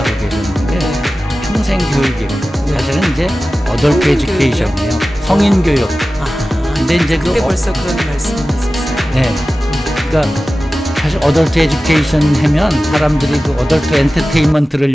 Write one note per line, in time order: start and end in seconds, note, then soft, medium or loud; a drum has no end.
0.00 0.54 C#3 medium
0.00 0.52 G#3 medium
0.00 0.18 C#4 loud
0.00 0.54 E4 medium
0.06 0.15 B4 medium
0.06 kick loud
0.06 cross-stick medium
0.06 clap loud
0.06 shekere medium
0.19 0.27 C#2 medium
0.19 0.30 D#3 loud
0.19 shekere soft
0.31 0.39 C#2 loud
0.31 0.39 G#3 loud
0.31 0.47 E4 medium
0.31 open hi-hat medium
0.44 0.51 C#2 medium
0.44 0.55 D#3 medium
0.44 shekere medium
0.56 2.52 B2 medium
0.56 0.64 G#3 medium
0.56 2.52 A#3 medium
0.56 0.72 B3 loud
0.56 2.52 G#4 medium
0.56 kick loud
0.56 shekere medium
0.68 0.76 G#1 medium
0.68 0.77 G#4 loud
0.68 cross-stick soft
0.68 shekere soft
0.80 0.89 G#1 loud
0.80 1.05 B3 loud
0.80 0.92 D#4 medium
0.80 open hi-hat loud
0.93 1.01 G#1 medium
0.93 1.05 D#4 medium
0.93 shekere medium
1.05 1.14 D#3 medium
1.05 kick loud
1.05 cross-stick medium
1.05 clap loud
1.05 shekere medium
1.18 1.32 G#2 medium
1.18 1.30 D#3 loud
1.18 shekere soft
1.30 1.38 G#1 loud
1.30 1.42 B3 loud
1.30 mid tom medium
1.30 open hi-hat loud
1.43 1.51 G#1 medium
1.43 1.54 D#3 medium
1.43 shekere medium
1.55 1.67 B3 medium
1.55 kick loud
1.55 cross-stick soft
1.55 shekere medium
1.68 1.75 G#1 medium
1.68 1.76 G#4 loud
1.68 shekere soft
1.80 1.88 G#1 loud
1.80 1.85 B3 medium
1.80 mid tom medium
1.80 open hi-hat loud
1.92 2.00 G#1 medium
1.92 2.17 B3 loud
1.92 2.04 D#4 medium
1.92 cross-stick medium
1.92 shekere medium
2.04 2.13 B4 medium
2.04 kick loud
2.04 clap loud
2.04 shekere medium
2.17 2.25 G#2 medium
2.17 2.29 D#3 loud
2.17 shekere soft
2.29 2.37 G#2 loud
2.29 2.38 G#3 loud
2.29 2.46 C#4 medium
2.29 open hi-hat medium
2.42 2.50 G#2 medium
2.42 2.54 D#3 medium
2.42 cross-stick medium
2.42 mid tom loud
2.42 shekere medium
2.54 4.50 C#3 medium
2.54 2.62 G#3 medium
2.54 8.45 G#3 medium
2.54 2.71 C#4 loud
2.54 4.50 E4 medium
2.54 kick loud
2.54 shekere medium
2.67 2.75 E2 medium
2.67 2.75 G#4 loud
2.67 shekere soft
2.79 2.87 E2 loud
2.79 3.03 C#4 loud
2.79 2.90 D#4 medium
2.79 cross-stick medium
2.79 open hi-hat loud
2.92 2.99 E2 medium
2.92 3.03 D#4 medium
2.92 shekere medium
3.04 3.12 D#3 medium
3.04 kick loud
3.04 clap loud
3.04 shekere medium
3.16 3.24 E2 medium
3.16 3.28 D#3 loud
3.16 shekere soft
3.28 3.37 E2 loud
3.28 3.41 B3 loud
3.28 cross-stick medium
3.28 mid tom medium
3.28 open hi-hat loud
3.41 3.49 E2 medium
3.41 3.53 D#3 medium
3.41 shekere medium
3.53 3.65 B3 medium
3.53 kick loud
3.53 shekere medium
3.66 3.74 E1 medium
3.66 3.74 G#4 loud
3.66 cross-stick medium
3.66 shekere soft
3.78 3.86 C#2 loud
3.78 3.83 B3 medium
3.78 mid tom medium
3.78 open hi-hat loud
3.91 3.98 C#2 medium
3.91 4.15 C#4 loud
3.91 4.02 D#4 medium
3.91 shekere medium
4.03 4.11 B4 medium
4.03 kick loud
4.03 clap loud
4.03 shekere medium
4.16 4.23 E2 medium
4.16 4.27 D#3 loud
4.16 cross-stick medium
4.16 shekere soft
4.28 4.36 E2 loud
4.28 4.36 G#3 loud
4.28 4.44 D#4 medium
4.28 open hi-hat loud
4.40 4.48 E2 medium
4.40 4.52 D#3 medium
4.40 shekere medium
4.52 6.49 A#2 medium
4.52 4.61 G#3 medium
4.52 6.49 D#4 medium
4.52 4.69 D#4 loud
4.52 kick loud
4.52 cross-stick medium
4.52 shekere medium
4.65 4.73 D#2 medium
4.65 4.73 G#4 loud
4.65 shekere soft
4.77 4.85 D#2 loud
4.77 4.89 D#4 medium
4.77 5.02 D#4 medium
4.77 open hi-hat loud
4.90 4.98 D#2 medium
4.90 5.02 D#4 medium
4.90 shekere medium
5.02 5.10 D#3 medium
5.02 kick loud
5.02 cross-stick medium
5.02 clap loud
5.02 shekere medium
5.15 5.28 D#1 medium
5.15 5.26 D#3 loud
5.15 shekere soft
5.27 5.35 D#2 loud
5.27 5.39 A#3 loud
5.27 mid tom medium
5.27 open hi-hat loud
5.39 5.47 D#2 medium
5.39 5.51 D#3 medium
5.39 cross-stick medium
5.39 shekere medium
5.52 5.64 A#3 medium
5.52 kick loud
5.52 shekere medium
5.64 5.72 D#2 medium
5.64 5.72 G#4 loud
5.64 shekere soft
5.76 5.84 D#2 loud
5.76 5.82 A#3 medium
5.76 mid tom medium
5.76 open hi-hat loud
5.89 5.97 D#2 medium
5.89 6.01 D#4 medium
5.89 6.14 D#4 loud
5.89 cross-stick medium
5.89 shekere medium
6.01 6.10 A#4 medium
6.01 kick loud
6.01 clap loud
6.01 shekere medium
6.14 6.22 D#1 medium
6.14 6.25 D#3 loud
6.14 shekere soft
6.26 6.34 D#1 loud
6.26 6.34 G#3 loud
6.26 6.43 E4 medium
6.26 cross-stick medium
6.26 open hi-hat loud
6.39 6.46 D#1 medium
6.39 6.50 D#3 medium
6.39 mid tom medium
6.39 shekere medium
6.51 8.47 C#3 medium
6.51 6.59 G#3 medium
6.51 8.47 E4 medium
6.51 6.67 E4 loud
6.51 kick loud
6.51 shekere medium
6.64 6.71 C#2 medium
6.64 6.72 G#4 loud
6.64 shekere soft
6.76 6.84 C#2 loud
6.76 6.87 D#4 medium
6.76 7.00 E4 medium
6.76 cross-stick medium
6.76 open hi-hat loud
6.88 6.96 D#2 medium
6.88 7.00 D#4 medium
6.88 shekere medium
7.00 7.09 D#3 medium
7.00 kick loud
7.00 clap loud
7.00 shekere medium
7.13 7.21 C#2 medium
7.13 7.25 D#3 loud
7.13 cross-stick medium
7.13 shekere soft
7.25 7.33 C#2 loud
7.25 7.37 B3 loud
7.25 mid tom medium
7.25 open hi-hat loud
7.38 7.46 C#2 medium
7.38 7.49 D#3 medium
7.38 shekere medium
7.50 7.62 B3 medium
7.50 kick loud
7.50 shekere medium
7.63 7.70 G#1 medium
7.63 7.71 G#4 loud
7.63 cross-stick medium
7.63 shekere soft
7.75 7.83 G#1 loud
7.75 7.80 B3 medium
7.75 mid tom medium
7.75 open hi-hat loud
7.88 7.95 G#1 medium
7.88 8.12 A#3 loud
7.88 7.99 D#4 medium
7.88 shekere medium
8.00 8.08 B4 medium
8.00 kick loud
8.00 cross-stick medium
8.00 clap loud
8.00 shekere medium
8.12 8.20 G#1 medium
8.12 8.24 D#3 loud
8.12 shekere soft
8.24 8.33 G#1 loud
8.24 8.33 G#3 loud
8.24 8.41 A#3 medium
8.24 open hi-hat loud
8.37 8.45 G#1 medium
8.37 8.49 D#3 medium
8.37 shekere medium
8.49 10.46 B2 medium
8.49 8.57 G#3 medium
8.49 10.46 A#3 medium
8.49 8.66 B3 loud
8.49 10.46 G#4 medium
8.49 kick loud
8.49 ride medium
8.49 shekere medium
8.62 8.70 G#1 medium
8.62 8.70 G#4 loud
8.62 cross-stick medium
8.62 shekere soft
8.74 8.82 G#1 loud
8.74 8.98 B3 loud
8.74 8.86 D#4 medium
8.74 open hi-hat loud
8.74 ride medium
8.87 8.94 G#1 medium
8.87 8.98 D#4 medium
8.87 shekere medium
8.98 9.07 D#3 medium
8.98 kick loud
8.98 cross-stick medium
8.98 clap loud
8.98 ride medium
8.98 shekere medium
9.12 9.25 G#2 medium
9.12 9.23 D#3 loud
9.12 shekere soft
9.24 9.32 G#1 loud
9.24 9.36 B3 loud
9.24 mid tom medium
9.24 open hi-hat medium
9.24 ride medium
9.36 9.44 G#1 medium
9.36 9.48 D#3 medium
9.36 shekere medium
9.48 9.61 B3 medium
9.48 kick loud
9.48 cross-stick medium
9.48 ride soft
9.48 shekere medium
9.61 9.69 G#1 medium
9.61 9.69 G#4 loud
9.61 shekere soft
9.73 9.81 G#1 loud
9.73 9.78 B3 medium
9.73 mid tom medium
9.73 open hi-hat loud
9.73 ride medium
9.86 9.94 G#1 medium
9.86 10.10 B3 loud
9.86 9.97 D#4 medium
9.86 cross-stick medium
9.86 shekere medium
9.98 10.06 B4 medium
9.98 kick loud
9.98 clap loud
9.98 ride medium
9.98 shekere medium
10.11 10.18 G#2 medium
10.11 10.22 D#3 loud
10.11 shekere soft
10.23 10.31 G#2 loud
10.23 10.31 G#3 loud
10.23 10.39 C#4 medium
10.23 open hi-hat medium
10.23 ride medium
10.35 10.43 G#2 medium
10.35 10.47 D#3 medium
10.35 cross-stick medium
10.35 mid tom loud
10.35 shekere medium
10.47 12.44 C#3 medium
10.47 14.52 G#3 medium
10.47 10.56 G#3 medium
10.47 10.64 C#4 loud
10.47 12.44 E4 medium
10.47 kick loud
10.47 ride medium
10.47 shekere medium
10.60 10.68 E2 medium
10.60 10.68 G#4 loud
10.60 shekere soft
10.72 10.80 E2 loud
10.72 10.97 C#4 loud
10.72 10.84 D#4 medium
10.72 cross-stick medium
10.72 open hi-hat loud
10.72 ride medium
10.85 10.93 E2 medium
10.85 10.97 D#4 medium
10.85 shekere medium
10.96 11.05 D#3 medium
10.96 kick loud
10.96 clap loud
10.96 ride medium
10.96 shekere medium
11.10 11.18 E2 medium
11.10 11.21 D#3 loud
11.10 shekere soft
11.22 11.30 E2 loud
11.22 11.34 B3 loud
11.22 cross-stick medium
11.22 mid tom medium
11.22 open hi-hat medium
11.22 ride medium
11.35 11.42 E2 medium
11.35 11.46 D#3 medium
11.35 shekere medium
11.46 11.59 B3 medium
11.46 kick loud
11.46 ride medium
11.46 shekere medium
11.59 11.67 E1 medium
11.59 11.68 G#4 loud
11.59 cross-stick medium
11.59 shekere soft
11.72 11.80 C#2 loud
11.72 11.77 B3 medium
11.72 mid tom medium
11.72 open hi-hat loud
11.72 ride medium
11.84 11.92 C#2 medium
11.84 12.09 C#4 loud
11.84 11.96 D#4 medium
11.84 shekere medium
11.96 12.05 B4 medium
11.96 kick loud
11.96 clap loud
11.96 ride medium
11.96 shekere medium
12.09 12.17 E2 medium
12.09 12.21 D#3 loud
12.09 cross-stick medium
12.09 shekere soft
12.21 12.29 E2 loud
12.21 12.29 G#3 loud
12.21 12.38 D#4 medium
12.21 open hi-hat medium
12.21 ride medium
12.34 12.42 E2 medium
12.34 12.45 D#3 medium
12.34 shekere medium
12.46 14.42 A#2 medium
12.46 12.54 G#3 medium
12.46 14.42 D#4 medium
12.46 12.62 D#4 loud
12.46 kick loud
12.46 cross-stick medium
12.46 ride medium
12.46 shekere medium
12.59 12.66 D#2 medium
12.59 12.67 G#4 loud
12.59 shekere soft
12.71 12.79 D#2 loud
12.71 12.82 D#4 medium
12.71 12.95 D#4 medium
12.71 open hi-hat loud
12.71 ride medium
12.84 12.91 D#2 medium
12.84 12.95 D#4 medium
12.84 shekere medium
12.95 13.04 D#3 medium
12.95 kick loud
12.95 cross-stick medium
12.95 clap loud
12.95 ride medium
12.95 shekere medium
13.08 13.22 D#1 medium
13.08 13.20 D#3 loud
13.08 shekere soft
13.20 13.28 D#2 loud
13.20 13.32 A#3 loud
13.20 mid tom medium
13.20 open hi-hat medium
13.20 ride medium
13.33 13.41 D#2 medium
13.33 13.45 D#3 medium
13.33 cross-stick medium
13.33 shekere medium
13.45 13.57 A#3 medium
13.45 kick loud
13.45 ride medium
13.45 shekere medium
13.58 13.65 D#2 medium
13.58 13.66 G#4 loud
13.58 shekere soft
13.70 13.78 D#2 loud
13.70 13.75 A#3 medium
13.70 mid tom medium
13.70 open hi-hat loud
13.70 ride medium
13.83 13.90 D#2 medium
13.83 13.94 D#4 medium
13.83 14.07 D#4 loud
13.83 cross-stick medium
13.83 shekere medium
13.95 14.03 A#4 medium
13.95 kick loud
13.95 clap loud
13.95 ride medium
13.95 shekere medium
14.07 14.15 D#1 medium
14.07 14.19 D#3 loud
14.07 shekere soft
14.19 14.28 D#1 loud
14.19 14.28 G#3 loud
14.19 14.36 E4 medium
14.19 cross-stick medium
14.19 open hi-hat medium
14.19 ride medium
14.32 14.40 D#1 medium
14.32 14.44 D#3 medium
14.32 mid tom loud
14.32 shekere medium
14.43 14.52 C#3 medium
14.43 14.52 G#3 medium
14.43 14.52 E4 medium
14.43 14.52 E4 loud
14.43 kick loud
14.43 ride medium
14.43 shekere medium